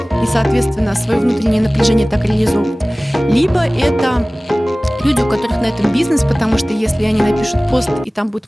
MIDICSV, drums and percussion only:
0, 0, Header, 1, 3, 480
1, 0, Start_track
1, 0, Tempo, 337648
1, 155, Time_signature, 4, 2, 24, 8
1, 11438, End_track
2, 0, Start_track
2, 0, Title_t, "Two-headed folk drums"
2, 156, Note_on_c, 9, 36, 81
2, 298, Note_off_c, 9, 36, 0
2, 637, Note_on_c, 9, 37, 95
2, 779, Note_off_c, 9, 37, 0
2, 1117, Note_on_c, 9, 36, 85
2, 1259, Note_off_c, 9, 36, 0
2, 1359, Note_on_c, 9, 37, 76
2, 1501, Note_off_c, 9, 37, 0
2, 1598, Note_on_c, 9, 37, 76
2, 1740, Note_off_c, 9, 37, 0
2, 2075, Note_on_c, 9, 36, 78
2, 2217, Note_off_c, 9, 36, 0
2, 2551, Note_on_c, 9, 37, 87
2, 2693, Note_off_c, 9, 37, 0
2, 3033, Note_on_c, 9, 36, 75
2, 3176, Note_off_c, 9, 36, 0
2, 3271, Note_on_c, 9, 37, 70
2, 3413, Note_off_c, 9, 37, 0
2, 3513, Note_on_c, 9, 37, 78
2, 3655, Note_off_c, 9, 37, 0
2, 3990, Note_on_c, 9, 36, 75
2, 4132, Note_off_c, 9, 36, 0
2, 4467, Note_on_c, 9, 37, 87
2, 4610, Note_off_c, 9, 37, 0
2, 4950, Note_on_c, 9, 36, 82
2, 5092, Note_off_c, 9, 36, 0
2, 5426, Note_on_c, 9, 37, 82
2, 5428, Note_on_c, 9, 36, 61
2, 5568, Note_off_c, 9, 37, 0
2, 5570, Note_off_c, 9, 36, 0
2, 5909, Note_on_c, 9, 36, 86
2, 6051, Note_off_c, 9, 36, 0
2, 6391, Note_on_c, 9, 37, 78
2, 6533, Note_off_c, 9, 37, 0
2, 6869, Note_on_c, 9, 36, 77
2, 7011, Note_off_c, 9, 36, 0
2, 7350, Note_on_c, 9, 37, 86
2, 7493, Note_off_c, 9, 37, 0
2, 7829, Note_on_c, 9, 36, 81
2, 7971, Note_off_c, 9, 36, 0
2, 8310, Note_on_c, 9, 37, 76
2, 8452, Note_off_c, 9, 37, 0
2, 8787, Note_on_c, 9, 36, 84
2, 8929, Note_off_c, 9, 36, 0
2, 9030, Note_on_c, 9, 37, 76
2, 9172, Note_off_c, 9, 37, 0
2, 9269, Note_on_c, 9, 36, 61
2, 9271, Note_on_c, 9, 37, 76
2, 9411, Note_off_c, 9, 36, 0
2, 9414, Note_off_c, 9, 37, 0
2, 9748, Note_on_c, 9, 36, 74
2, 9890, Note_off_c, 9, 36, 0
2, 10231, Note_on_c, 9, 37, 84
2, 10373, Note_off_c, 9, 37, 0
2, 10709, Note_on_c, 9, 36, 82
2, 10852, Note_off_c, 9, 36, 0
2, 11190, Note_on_c, 9, 37, 70
2, 11332, Note_off_c, 9, 37, 0
2, 11438, End_track
3, 0, Start_track
3, 0, Title_t, "Drums"
3, 149, Note_on_c, 9, 74, 68
3, 152, Note_on_c, 9, 56, 99
3, 158, Note_on_c, 9, 63, 37
3, 292, Note_off_c, 9, 74, 0
3, 294, Note_off_c, 9, 56, 0
3, 301, Note_off_c, 9, 63, 0
3, 398, Note_on_c, 9, 63, 69
3, 398, Note_on_c, 9, 64, 67
3, 541, Note_off_c, 9, 63, 0
3, 541, Note_off_c, 9, 64, 0
3, 635, Note_on_c, 9, 73, 69
3, 639, Note_on_c, 9, 63, 91
3, 777, Note_off_c, 9, 73, 0
3, 781, Note_off_c, 9, 63, 0
3, 871, Note_on_c, 9, 73, 64
3, 1013, Note_off_c, 9, 73, 0
3, 1108, Note_on_c, 9, 74, 76
3, 1118, Note_on_c, 9, 56, 90
3, 1121, Note_on_c, 9, 63, 30
3, 1250, Note_off_c, 9, 74, 0
3, 1260, Note_off_c, 9, 56, 0
3, 1263, Note_off_c, 9, 63, 0
3, 1589, Note_on_c, 9, 73, 71
3, 1601, Note_on_c, 9, 63, 77
3, 1601, Note_on_c, 9, 64, 74
3, 1731, Note_off_c, 9, 73, 0
3, 1743, Note_off_c, 9, 63, 0
3, 1743, Note_off_c, 9, 64, 0
3, 1833, Note_on_c, 9, 73, 85
3, 1975, Note_off_c, 9, 73, 0
3, 2073, Note_on_c, 9, 74, 69
3, 2078, Note_on_c, 9, 56, 114
3, 2081, Note_on_c, 9, 63, 37
3, 2215, Note_off_c, 9, 74, 0
3, 2220, Note_off_c, 9, 56, 0
3, 2223, Note_off_c, 9, 63, 0
3, 2554, Note_on_c, 9, 73, 76
3, 2558, Note_on_c, 9, 63, 95
3, 2697, Note_off_c, 9, 73, 0
3, 2700, Note_off_c, 9, 63, 0
3, 2796, Note_on_c, 9, 73, 61
3, 2938, Note_off_c, 9, 73, 0
3, 3028, Note_on_c, 9, 56, 86
3, 3033, Note_on_c, 9, 74, 72
3, 3041, Note_on_c, 9, 63, 35
3, 3170, Note_off_c, 9, 56, 0
3, 3175, Note_off_c, 9, 74, 0
3, 3183, Note_off_c, 9, 63, 0
3, 3276, Note_on_c, 9, 63, 74
3, 3418, Note_off_c, 9, 63, 0
3, 3514, Note_on_c, 9, 63, 76
3, 3516, Note_on_c, 9, 73, 77
3, 3656, Note_off_c, 9, 63, 0
3, 3658, Note_off_c, 9, 73, 0
3, 3757, Note_on_c, 9, 73, 71
3, 3899, Note_off_c, 9, 73, 0
3, 3987, Note_on_c, 9, 56, 98
3, 3995, Note_on_c, 9, 74, 71
3, 3999, Note_on_c, 9, 63, 39
3, 4129, Note_off_c, 9, 56, 0
3, 4138, Note_off_c, 9, 74, 0
3, 4141, Note_off_c, 9, 63, 0
3, 4237, Note_on_c, 9, 63, 72
3, 4237, Note_on_c, 9, 64, 67
3, 4379, Note_off_c, 9, 63, 0
3, 4379, Note_off_c, 9, 64, 0
3, 4469, Note_on_c, 9, 73, 74
3, 4475, Note_on_c, 9, 63, 107
3, 4611, Note_off_c, 9, 73, 0
3, 4617, Note_off_c, 9, 63, 0
3, 4713, Note_on_c, 9, 73, 66
3, 4715, Note_on_c, 9, 63, 100
3, 4855, Note_off_c, 9, 73, 0
3, 4857, Note_off_c, 9, 63, 0
3, 4879, Note_on_c, 9, 63, 90
3, 4949, Note_on_c, 9, 74, 76
3, 4951, Note_on_c, 9, 56, 88
3, 4951, Note_on_c, 9, 65, 90
3, 5022, Note_off_c, 9, 63, 0
3, 5091, Note_off_c, 9, 74, 0
3, 5093, Note_off_c, 9, 56, 0
3, 5093, Note_off_c, 9, 65, 0
3, 5191, Note_on_c, 9, 65, 91
3, 5333, Note_off_c, 9, 65, 0
3, 5355, Note_on_c, 9, 64, 66
3, 5432, Note_on_c, 9, 73, 81
3, 5497, Note_off_c, 9, 64, 0
3, 5517, Note_on_c, 9, 64, 78
3, 5574, Note_off_c, 9, 73, 0
3, 5660, Note_off_c, 9, 64, 0
3, 5669, Note_on_c, 9, 66, 96
3, 5669, Note_on_c, 9, 73, 75
3, 5673, Note_on_c, 9, 64, 86
3, 5811, Note_off_c, 9, 66, 0
3, 5811, Note_off_c, 9, 73, 0
3, 5815, Note_off_c, 9, 64, 0
3, 5838, Note_on_c, 9, 64, 86
3, 5910, Note_on_c, 9, 74, 65
3, 5912, Note_on_c, 9, 63, 40
3, 5913, Note_on_c, 9, 56, 96
3, 5980, Note_off_c, 9, 64, 0
3, 6052, Note_off_c, 9, 74, 0
3, 6054, Note_off_c, 9, 63, 0
3, 6055, Note_off_c, 9, 56, 0
3, 6152, Note_on_c, 9, 63, 66
3, 6295, Note_off_c, 9, 63, 0
3, 6389, Note_on_c, 9, 73, 72
3, 6390, Note_on_c, 9, 63, 93
3, 6531, Note_off_c, 9, 73, 0
3, 6532, Note_off_c, 9, 63, 0
3, 6634, Note_on_c, 9, 73, 62
3, 6776, Note_off_c, 9, 73, 0
3, 6868, Note_on_c, 9, 74, 71
3, 6873, Note_on_c, 9, 63, 31
3, 6876, Note_on_c, 9, 56, 92
3, 7010, Note_off_c, 9, 74, 0
3, 7016, Note_off_c, 9, 63, 0
3, 7018, Note_off_c, 9, 56, 0
3, 7106, Note_on_c, 9, 63, 70
3, 7248, Note_off_c, 9, 63, 0
3, 7343, Note_on_c, 9, 63, 72
3, 7350, Note_on_c, 9, 73, 72
3, 7485, Note_off_c, 9, 63, 0
3, 7492, Note_off_c, 9, 73, 0
3, 7590, Note_on_c, 9, 73, 79
3, 7732, Note_off_c, 9, 73, 0
3, 7830, Note_on_c, 9, 63, 38
3, 7832, Note_on_c, 9, 56, 106
3, 7834, Note_on_c, 9, 74, 69
3, 7972, Note_off_c, 9, 63, 0
3, 7974, Note_off_c, 9, 56, 0
3, 7976, Note_off_c, 9, 74, 0
3, 8308, Note_on_c, 9, 63, 100
3, 8312, Note_on_c, 9, 73, 72
3, 8450, Note_off_c, 9, 63, 0
3, 8454, Note_off_c, 9, 73, 0
3, 8552, Note_on_c, 9, 73, 64
3, 8694, Note_off_c, 9, 73, 0
3, 8791, Note_on_c, 9, 56, 96
3, 8791, Note_on_c, 9, 63, 30
3, 8792, Note_on_c, 9, 74, 68
3, 8933, Note_off_c, 9, 56, 0
3, 8933, Note_off_c, 9, 63, 0
3, 8934, Note_off_c, 9, 74, 0
3, 9033, Note_on_c, 9, 63, 77
3, 9175, Note_off_c, 9, 63, 0
3, 9271, Note_on_c, 9, 73, 69
3, 9272, Note_on_c, 9, 63, 75
3, 9272, Note_on_c, 9, 64, 70
3, 9414, Note_off_c, 9, 63, 0
3, 9414, Note_off_c, 9, 64, 0
3, 9414, Note_off_c, 9, 73, 0
3, 9508, Note_on_c, 9, 73, 70
3, 9650, Note_off_c, 9, 73, 0
3, 9748, Note_on_c, 9, 74, 73
3, 9749, Note_on_c, 9, 56, 88
3, 9755, Note_on_c, 9, 63, 35
3, 9891, Note_off_c, 9, 56, 0
3, 9891, Note_off_c, 9, 74, 0
3, 9897, Note_off_c, 9, 63, 0
3, 10230, Note_on_c, 9, 63, 97
3, 10230, Note_on_c, 9, 73, 74
3, 10372, Note_off_c, 9, 63, 0
3, 10372, Note_off_c, 9, 73, 0
3, 10465, Note_on_c, 9, 73, 68
3, 10607, Note_off_c, 9, 73, 0
3, 10709, Note_on_c, 9, 74, 73
3, 10710, Note_on_c, 9, 56, 87
3, 10715, Note_on_c, 9, 63, 30
3, 10851, Note_off_c, 9, 74, 0
3, 10852, Note_off_c, 9, 56, 0
3, 10857, Note_off_c, 9, 63, 0
3, 11187, Note_on_c, 9, 73, 73
3, 11192, Note_on_c, 9, 63, 78
3, 11196, Note_on_c, 9, 66, 77
3, 11329, Note_off_c, 9, 73, 0
3, 11334, Note_off_c, 9, 63, 0
3, 11338, Note_off_c, 9, 66, 0
3, 11438, End_track
0, 0, End_of_file